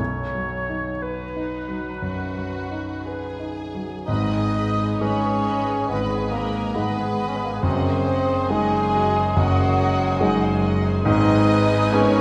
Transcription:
0.00 B1 B2 C#5
0.35 F#3
0.70 D#4
1.02 D#4 B4
1.36 D#4
1.69 F#3
2.02 F#2 F#4
2.36 F#3
2.71 D#4
3.04 G#4 B4
3.40 D#4
3.75 F#3
4.06 G#1 G#2 D#4 G#4 B4 D#5 B5 D#6
4.31 G#4 B4 G#5
4.55 B4 D#5 B5
4.79 G#4 B4 G#5
5.00 G#1 G#2 G#3 C#4 D#4 B4 C#5 D#5 B5 C#6
5.23 G#4 B4 G#5
5.46 B4 D#5 B5
5.68 G#4 B4 G#5
5.88 G#1 G#2 B3 B4 D#5 B5
6.10 G#4 B4 G#5
6.31 A#3 A#4 B4 D#5 A#5 B5
6.53 G#4 B4 G#5
6.75 G#1 G#2 G#3 B3 D#4 B4 D#5 B5
6.97 G#4 B4 G#5
7.18 B4 D#5 B5
7.29 C#4
7.37 B3 G#4 B4
7.43 A#3 G#5
7.54 B3
7.63 F#1 F#2 C4 F#4 G#4 C5 D#5 F#5 C6
7.85 G#4 C5 G#5
8.07 F#4 D#5 F#5
8.28 G#4 C5
8.33 G#5
8.50 F#1 F#2 G#3 D#4 F#4 G#4 D#5 F#5 G#5
8.72 G#4 C5 G#5
8.93 F#4 D#5
8.97 F#5
9.15 G#4 C5 G#5
9.36 F#1 F#2 F#3 F#4 D#5 F#5
9.59 G#4 C5 G#5
9.78 F#4 D#5 F#5
9.99 G#4 C5
10.03 G#5
10.20 F#1 F#2 G#3 D#4 F#4 G#4 D#5
10.24 F#5
10.42 G#4 C5 G#5
10.64 F#4 D#5 F#5
10.84 G#4 C5 G#5
11.05 G#1 G#2 D#4 G#4 B4 D#5 G#5 D#6
11.92 B3 C#4 D#4 G#4 A#4 C#5 C#6

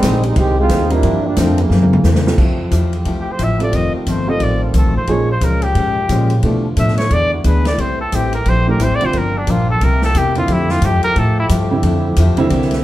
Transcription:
Already playing: D#3 G3 G#3 C4
0.02 A#1 G#2 G3 C4 D#4, kick, snare, hi-hat pedal, ride
0.23 G3 G#3 C4 D#4, ride
0.36 C2 G#2 D#3 G3 G#3 C4 D#4 G4, kick, ride
0.59 G#3 C4 D#4 F4
0.69 D#2 G#2 G3 C4 D#4, kick, snare, hi-hat pedal, ride
0.90 G3 A#3 C4 D4 E4 F4 A#4, ride
1.03 G2 F3 A#3 D4, kick, ride
1.25 F3 G3 A#3 D4
1.36 F2 G2 D3 F3 A3 A#3 C4 D4, kick, snare, hi-hat pedal, ride
1.58 C#3 E3 F#3 A#3, ride
1.70 F#2 E3 A#3 C4, snare
1.82 mid tom
1.93 mid tom
2.04 E2 F#2 E3 A#3 C4, snare, hi-hat pedal
2.16 snare
2.26 G3 C4 F4 A4, snare
2.38 F2 F3 A3 C4 E4 F4 G4, kick, crash
2.71 E2 F3 A3 E4 G4, kick, hi-hat pedal, ride
2.93 ride
3.05 C2 F3 A3 E4 G4, kick, ride
3.21 G4
3.26 muted upright bass stroke
3.32 C5
3.39 A1 F3 A3 E4 G4, kick, hi-hat pedal, ride
3.43 E5
3.59 G3 C4 F4 A4, ride
3.63 D5
3.73 F1 F2 D#3 A3 C4 F4 D#5, kick, ride
3.94 G4, muted upright bass stroke
4.06 G1 F2 D#3 A3 C4 C5, kick, hi-hat pedal, ride
4.27 G3 C4 F4 A4 D#5
4.40 A1 F2 D#3 A3 C4 D5, kick, ride
4.64 F4
4.73 C2 F2 D#3 A3 C4, kick, hi-hat pedal, ride
4.78 A4
4.85 A1
4.96 F1 C5
5.07 A#1 A#2 C#3 F3 G#3 A#3 D#4 G#4, kick, ride
5.11 C#4 C#5
5.32 C5
5.41 C#2 A#2 F3 G#3 C#4 A#4, kick, hi-hat pedal, ride
5.62 G4, ride
5.75 G#2 A#2 F3 G#3 C#4, kick, ride
6.09 A#2 F3 G#3 C#4, kick, hi-hat pedal, ride
6.30 ride
6.42 B2 D3 E3 F3 A3 B3 D4 G4, kick, ride
6.46 D4
6.76 A2 B2 F3 A3 D4 E5, kick, hi-hat pedal, ride
6.88 snare
6.97 C#5, snare, ride
7.10 E2 E3 G#3 B3 D4 E4 G#4 D5, kick, ride
7.34 F#4
7.44 D2 E3 B3 D4 G#4 B4, kick, hi-hat pedal, ride
7.65 D5, snare, ride
7.77 C2 A2 E3 G3 A3 C4 E4 G4 C5, kick, ride
8.01 A4
8.12 A1 A2 G3 C4 E4 G4, kick, hi-hat pedal, ride
8.33 A#4, ride
8.45 A#1 A2 G3 C4 E4 C5, kick, ride
8.67 E3 A3 D4 G4 A#4
8.79 A1 A2 G3 C4 E4, kick, hi-hat pedal, ride
8.83 C5
8.91 G1
8.95 D5
9.01 E1 D3 G3 C4 F4, ride
9.05 C5
9.13 G1 G2 F3 A#3 D4, kick, ride
9.18 A#4
9.38 D4
9.47 A#1 G2 F3 A#3 D4 F4, kick, hi-hat pedal, ride
9.71 A4
9.81 C2 C3 E3 A#3 C4 E4 G4 A#4, kick, ride
10.02 A4, snare
10.14 E2 C3 A#3 E4 G4, kick, hi-hat pedal, ride
10.35 D3 G3 C4 E4 F4, ride
10.48 F2 F3 A3 E4 G4, kick, ride
10.52 E4
10.69 F4, snare
10.82 G2 F3 A3 E4 G4, kick, hi-hat pedal, ride
10.94 F2
11.03 E2 A#4, ride
11.15 A2 F3 A3 E4 G4 A4, kick, ride
11.40 E4
11.49 G2 F3 A3 E4 G4, kick, hi-hat pedal, ride
11.71 D3 G3 C4 E4
11.83 F2 F3 A3 E4 G4, kick, ride
12.16 E2 F3 A3 E4 G4, kick, hi-hat pedal, ride
12.37 D3 G3 C4 E4, muted upright bass stroke, ride
12.50 C2 C3 E3 A#3 C4 E4 G4, kick, ride
12.62 snare
12.71 snare, ride

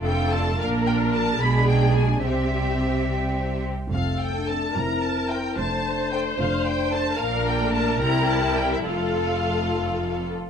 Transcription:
Already playing: F1 F2 A3 D4 A4
0.06 F4 A4 G5
0.32 D4 F4 A5
0.60 A#1 A#2 A#3 D4 A#4 F5
0.86 G5
1.13 A5
1.41 B1 B2 G#3 D4 G#4 B5
1.68 G5
1.96 G#5
2.23 C2 C3 G3 C4 G4 E5
3.92 F1 F2 A3 C4 A4 F5
4.20 G5
4.35 D4
4.48 C4 A4 A5
4.75 F1 F2 C4 E4 A#4 A#5
5.02 A5
5.29 E4 C5 G5
5.57 F1 F2 A3 D4 C5 A5
6.12 D4 A4 G5
6.37 F1 F2 A3 D4 F5
6.65 G5
6.92 D4 A4 A5
7.18 A#1 A#2 A#3 D4 A#4 F5
7.47 G5
7.58 A3
7.73 A5
7.99 C2 C3 G3 E4 G4 A#5
8.29 A5
8.57 G5
8.72 E5
8.85 F1 F2 A3 F4 A4 F5

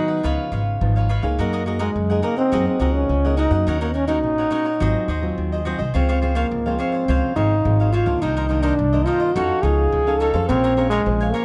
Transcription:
Already playing: D#3 F#3 B3 D#4
0.08 G#4 B4 F#5
0.23 C#2 C#3 F3 B3 D#4 F4 B4 C#5 F5
0.52 G#1 F4 B4 C#5 F5
0.81 G#1 G#2 F3 B3 D#4
0.96 B4 C#5 F5
1.09 F4 B4 C#5 F5
1.23 C#2 A#3 D#4 G#4 B4 C#5 F5
1.39 F#2 F#3 A#3 F#4 A#4 D#5 F#5
1.53 F#4 A#4 D#5 F#5
1.66 A#3 D#4 F#4 G#4 A#4 D#5 F#5
1.79 G#3 F#4 A#4 D#5 F#5
1.96 F#2 C#3
2.10 A#3 D#4 G#4 A#4 D#5 F#5
2.22 A#3 F#4 A#4 D#5 F#5
2.37 C4 A#4 D#5 F#5
2.52 F#2 F#3 A#3 D#4 F#4 G#4 A#4 D#5 F#5
2.68 C4
2.79 C#2 A#3 D#4 F#4 G#4 A#4 D#5 F#5
2.94 C#4
3.09 C#2 C#3
3.24 A#3 D#4 G#4 A#4 D#5 F#5
3.37 D#4 F#4 A#4 D#5 F#5
3.51 F#2 A#3 C#4 F#4 A#4 D#5 F#5
3.67 D#2 D#3 D#4 A#4 C#5 F#5
3.81 A#3 D#4 A#4 C#5 F#5
3.94 C#4 D#4 A#4 C#5 F#5
4.07 A#3 C#4 D#4 F#4 A#4 C#5 F#5
4.23 A1 A#2
4.38 A#4 C#5 F#5
4.51 A#3 C#4 D#4 F#4 A#4 C#5 F#5
4.65 A#4 C#5 F#5
4.80 G#1 G#2 F#3 C4 F4 F#4 G#4 C5 D#5
5.08 D#2 F#4 G#4 C5 D#5
5.22 F#3 C4 F4
5.38 D#2 D#3
5.52 G#4 C5 D#5
5.65 F#3 C4 F4 F#4 G#4 C5 D#5
5.79 C2 G#4 C5 D#5
5.94 C#2 C#3 F3 G#3 C4 F4 C5 C#5 F5
6.09 F4 C5 C#5 F5
6.22 F3 G#3 C4 F4 C5 C#5 F5
6.35 A#3 F4 C5 C#5 F5
6.51 C#2 G#2
6.66 F3 G#3 C4 C5 C#5 F5
6.79 C4 F4 C5 C#5 F5
6.92 C5 C#5 F5
7.08 C#2 C#3 F3 G#3 C4 F4 C5 C#5 F5
7.36 G#1 F3 G#3 C4 D#4 F4 C5 C#5 F5
7.65 G#1 G#2 F3 G#3 C4
7.80 C5 C#5 F5
7.92 F4 C5 C#5 F5
8.06 C#2 D#3 A#3 D4 C5 C#5 F5
8.22 C2 C3 D#4 A#4 C5 D#5
8.37 D#4 A#4 C5 D#5
8.49 D#3 A#3 D4 D#4 A#4 C5 D#5
8.63 D4 D#4 A#4 C5 D#5
8.79 C2 G2
8.93 D#3 A#3 D4 A#4 C5 D#5
9.06 D#4 F4 A#4 C5 D#5
9.20 A#4 C5 D#5
9.35 F2 F3 C#4 D#4 F#4 A4 C#5 F5
9.63 C#2 C#4 D#4 G#4 C#5 F5
9.92 C#2 F3
10.07 C#4 D#4 A4 C#5 F5
10.19 D#4 A4 C#5 F5
10.34 F2 C#4 G#4 A4 C5 C#5 F5
10.48 A#1 A#3 C4 A#4 C#5 F5 G#5
10.64 A#4 C#5 F5 G#5
10.77 C#4 G#4 A#4 C5 C#5 F5 G#5
10.90 G#3 A#4 C#5 F5 G#5
11.06 A#1 F3 C#4 G#4 C5
11.20 C#5 F5 G#5
11.33 A#3 A#4 C#5 F5 G#5

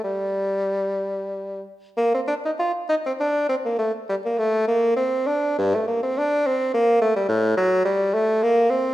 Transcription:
0.04 G3
1.97 A#3
2.15 C4
2.28 D4
2.45 D#4
2.59 F4
2.89 D#4
3.06 C4
3.20 D4
3.49 C4
3.65 A#3
3.79 A3
4.09 G3
4.25 A#3
4.39 A3
4.68 A#3
4.96 C4
5.27 D4
5.58 G2
5.75 A3
5.88 A#3
6.03 C4
6.18 D4
6.46 C4
6.74 A#3
7.02 A3
7.16 G3
7.29 A2
7.57 F#3
7.85 G3
8.14 A3
8.43 A#3
8.70 C4

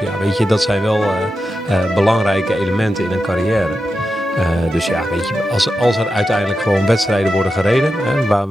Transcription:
0.01 D4 A4
0.05 E3 A3 E4 A4 B4
0.23 A3 E4 A4 B4
0.31 E4 A4 B4
0.39 A4
0.46 E4 A4 B4
0.54 E3 B3 E4 G#4 B4
0.69 B3 E4 G#4 B4 C#5
0.78 E4 G#4 B4
0.85 C#5
0.92 E4 G#4 B4
1.00 A2 E3 B3 C#4 E4 A4 B4
1.05 A4
1.16 B3 C#4 B4
1.21 A4
1.25 B3 C#4 E4 B4
1.35 B4
1.41 B3 C#4 E4 B4
1.48 A2 E3 B3 C#4 E4 B4
1.66 B3 C#4 E4 B4 D5
1.73 B3 C#4 E4 B4
1.82 E5
1.89 B3 C#4 E4 B4
1.96 B2 F#3 B3 D4 F#4 B4 D5
2.12 B3 F#4 D5
2.17 B4 D5
2.22 B3 D4 F#4 B4
2.37 B3 D4 F#4 B4
2.43 B2 F#3 B3 D4 F#4 B4 C#5
2.48 B4
2.62 B3 D4 F#4 B4
2.70 B3 D4 F#4 B4
2.86 B3 D4 F#4 B4
2.94 E3 G#3 D4 E4 B4
3.10 G#3 D4 E4 B4
3.19 D4 E4 B4
3.24 C#5
3.28 C#5
3.34 D4 E4 B4
3.40 E3 G#3 D4 E4 C#5
3.44 B4 C#5
3.57 G#3 D4 E4 B4
3.66 D4 E4 B4
3.72 B4
3.77 B4
3.83 D4 E4 B4
3.88 A2 E3 A3 C#4 E4 A4 C#5
3.94 C#5
4.08 A3 C#4 E4 A4
4.15 A3 C#4 E4 A4
4.29 A3 C#4 E4 A4
4.36 D3 A3 C4 F#4 A4
4.54 A3 C4 F#4 A4
4.62 C4 F#4 A4
4.67 E5 F#5
4.73 E5
4.78 C4 F#4 A4
4.86 G3 D4 G4 B4 D5
4.94 D4 G4 B4
5.00 B4 C5
5.05 B4
5.12 D4 G4 B4
5.18 G3 D4 G4 B4 C5
5.33 G3 D4 G4 B4 D5
5.41 D4 G4 B4
5.53 B4
5.59 D4 G4 B4
5.65 G3 D4 G4 B4 D5
5.81 D3 A3 E4 F#4 A4 E5
5.91 E4 F#4 A4
6.08 E4 F#4 A4
6.14 A3 E4 F#4 F#5
6.19 A4
6.29 D3 A3 E4 F#4 A4 D5
6.33 D5
6.38 E4 F#4 A4
6.43 D5 E5
6.47 D5
6.55 E4 F#4 A4 C5
6.59 A3 D5
6.64 F#4 A4
6.74 E3 E5
6.78 G3 E4 F#4 B4
6.87 E4 F#4 B4
6.93 F#5
7.03 E4 F#4 B4
7.08 G3 E4 D5
7.12 F#4 B4
7.22 E3 G3 E5
7.26 E4 F#4 B4 E5
7.34 E4 F#4 B4
7.47 F#5
7.52 E4 F#4 B4 E5
7.57 G3 E4 F#4 E5
7.61 B4
7.68 D5
7.72 D3 B3 D4 F#4 A4 D5
7.79 F#4 A4 D5
7.84 D4 D5
7.92 B4
7.97 D4 F#4 A4 B4
8.02 B3 D4 F#4 C5
8.07 A4 C5
8.16 D3 D5
8.20 B3 D4 F#4 A4 D5
8.28 F#4 A4

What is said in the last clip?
Ja, weet je, dat zijn wel belangrijke elementen in een carrière. Eh, dus ja, weet je, als, als er uiteindelijk gewoon wedstrijden worden gereden, hè, waar